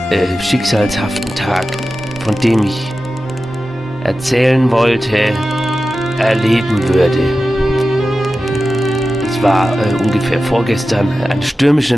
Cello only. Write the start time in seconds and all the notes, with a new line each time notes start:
Already playing: F2
0.35 G2
1.31 C3
5.10 C3
5.94 C3
6.76 C3
7.58 C3
8.40 B2
9.23 B2
10.05 C3
10.87 C3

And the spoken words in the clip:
äh, schicksalshaften Tag, von dem ich erzählen wollte, erleben würde. Es war äh, ungefähr vorgestern eine stürmische